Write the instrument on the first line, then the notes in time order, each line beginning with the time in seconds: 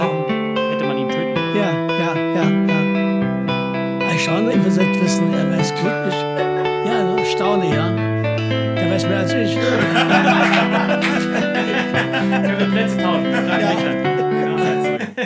clean electric guitar
Already playing: D3 C5
0.03 G4
0.29 A3
0.56 C5
0.83 G4
1.09 C4
1.36 E3 B4
1.63 E4
1.89 B4
2.16 E4
2.42 G3
2.69 B4
2.95 E4
3.22 C3
3.48 C3 B4
3.74 E4
4.01 B4
4.27 E4
4.54 G3
4.80 B4
5.06 E4
5.33 C4
5.59 D3 A4
5.85 D4
6.12 A4
6.39 F#4
6.65 A4
6.92 F#4
7.18 A4
7.44 F#4
7.71 A2 E4
7.97 A3
8.24 D4
8.38 E4
8.51 C4
8.77 E4
9.04 C4
9.29 E4
9.56 C4
9.82 E3 E4
10.09 G3
10.35 E4
10.62 B3
10.89 D4
11.02 E4
11.15 B3
11.41 D4
11.55 E4
11.68 B3
11.94 C3 E4
12.21 G3
12.47 D4
12.60 E4
12.72 C4
12.99 E4
13.25 C4
13.52 E4
13.78 C4
14.04 D3 F#4
14.31 A3
14.58 F#4
14.84 D4